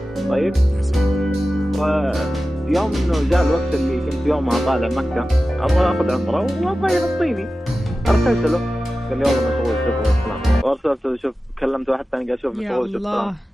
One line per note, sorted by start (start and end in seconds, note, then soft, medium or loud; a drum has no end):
0.00 0.50 A1 loud
0.00 0.96 A2 medium
0.00 0.91 A3 medium
0.00 0.92 B3 medium
0.00 0.93 B3 medium
0.00 0.92 C#4 medium
0.00 0.97 C#4 medium
0.00 0.95 G4 medium
0.00 2.09 G4 medium
0.00 0.16 A4 medium
0.00 0.96 A4 medium
0.00 0.97 A#4 medium
0.00 0.90 B4 medium
0.15 0.51 G3 soft
0.15 0.51 B3 soft
0.15 0.51 C#4 soft
0.15 0.34 C#5 medium
0.15 snare soft
0.15 closed hi-hat medium
0.35 0.55 B4 medium
0.54 0.91 C#2 medium
0.54 0.90 A4 medium
0.54 kick medium
0.54 closed hi-hat medium
0.54 tambourine medium
0.89 2.04 B3 medium
0.89 3.13 D4 medium
0.89 0.94 F#4 medium
0.93 2.09 D2 loud
0.93 2.09 D3 medium
0.93 2.09 G3 soft
0.93 2.12 G3 medium
0.93 2.12 B3 medium
0.93 2.09 B3 soft
0.93 2.05 D4 medium
0.93 2.09 D4 medium
0.93 2.05 G4 medium
0.93 1.15 G4 medium
0.93 2.06 B4 medium
0.93 kick loud
0.93 closed hi-hat medium
0.93 tambourine medium
1.13 1.32 B4 medium
1.33 1.54 B4 medium
1.33 closed hi-hat soft
1.33 tambourine medium
1.54 1.74 A4 medium
1.73 1.94 G4 medium
1.73 closed hi-hat medium
1.93 3.28 A4 medium
2.12 2.88 D2 medium
2.12 3.28 D3 medium
2.12 3.28 F#3 medium
2.12 3.13 A3 medium
2.12 3.23 C4 medium
2.12 3.13 C4 medium
2.12 3.28 C4 medium
2.12 3.24 D4 medium
2.12 3.28 E4 medium
2.12 3.13 F#4 medium
2.12 3.25 F#4 medium
2.12 3.25 A4 medium
2.12 snare medium
2.12 tambourine medium
2.34 snare medium
2.74 snare medium
2.92 3.29 C2 medium
2.92 snare medium
2.92 tambourine medium
3.13 snare medium
3.30 5.26 D2 medium
3.30 4.47 D3 medium
3.30 4.47 F#3 soft
3.30 8.03 A3 medium
3.30 4.42 C4 medium
3.30 8.03 C4 medium
3.30 4.47 C4 soft
3.30 5.67 D4 medium
3.30 4.43 D4 medium
3.30 4.47 E4 medium
3.30 5.67 F#4 medium
3.30 4.43 F#4 medium
3.30 4.44 A4 medium
3.30 kick loud
3.30 crash medium
3.30 tambourine medium
3.72 ride soft
3.72 tambourine medium
4.11 ride medium
4.49 5.61 C4 medium
4.49 5.61 D4 medium
4.49 5.62 F#4 medium
4.49 5.63 A4 medium
4.49 snare loud
4.49 ride medium
4.49 tambourine medium
4.90 5.26 F#3 medium
4.90 5.26 C4 soft
4.90 5.26 E4 medium
4.90 snare soft
4.90 ride soft
5.11 5.30 D5 medium
5.11 5.30 F#5 medium
5.29 5.69 D2 medium
5.29 5.49 C5 medium
5.29 5.49 E5 medium
5.29 kick medium
5.29 ride medium
5.29 tambourine medium
5.49 5.88 B4 medium
5.49 5.87 D5 medium
5.67 7.64 F2 loud
5.67 6.85 G3 medium
5.67 6.85 A3 soft
5.67 6.79 C4 medium
5.67 6.80 D#4 medium
5.67 8.04 D#4 medium
5.67 8.05 F4 medium
5.67 6.81 F4 medium
5.67 kick loud
5.67 ride medium
5.67 tambourine medium
5.71 6.85 D#4 medium
5.71 5.77 G#4 medium
5.78 6.84 A4 loud
6.09 ride soft
6.09 tambourine medium
6.48 ride medium
6.86 7.98 C4 medium
6.86 7.99 D#4 medium
6.86 8.00 F4 medium
6.86 snare medium
6.86 tambourine medium
6.91 8.00 C5 medium
7.66 8.04 A1 medium
7.66 mid tom loud
7.66 tambourine medium
7.86 floor tom medium
8.05 9.22 A#1 loud
8.05 9.22 A#2 medium
8.05 9.17 A#3 loud
8.05 9.18 D4 medium
8.05 9.18 F4 medium
8.05 9.25 A#4 medium
8.05 9.18 A#4 medium
8.05 9.25 D5 medium
8.05 9.19 D5 loud
8.05 9.25 F5 medium
8.05 9.25 D6 medium
8.05 kick loud
8.05 crash medium
8.05 tambourine medium
8.47 ride soft
8.47 tambourine medium
8.85 ride medium
9.25 10.01 D2 medium
9.25 10.41 D3 medium
9.25 10.37 C4 medium
9.25 10.37 D4 medium
9.25 10.37 F#4 medium
9.25 10.44 A4 medium
9.25 10.38 A4 medium
9.25 10.38 C5 medium
9.25 10.44 D5 medium
9.25 10.44 F#5 medium
9.25 10.44 C6 medium
9.25 snare loud
9.25 ride medium
9.25 tambourine medium
9.65 10.03 C3 medium
9.65 10.03 C4 loud
9.65 snare soft
9.65 ride soft
10.05 10.42 F#1 medium
10.05 10.62 D3 medium
10.05 10.62 G3 medium
10.05 10.62 A#3 loud
10.05 kick loud
10.05 ride medium
10.05 tambourine medium
10.43 10.62 G1 loud
10.43 10.62 G2 medium
10.43 10.62 A#3 medium
10.43 10.62 D4 medium
10.43 10.62 G4 medium
10.43 10.62 A#4 medium
10.43 10.62 D5 medium
10.43 10.62 G5 medium
10.43 10.62 D6 medium
10.43 kick loud
10.43 ride medium
10.43 tambourine medium
10.48 10.53 C5 medium
10.55 10.62 D5 medium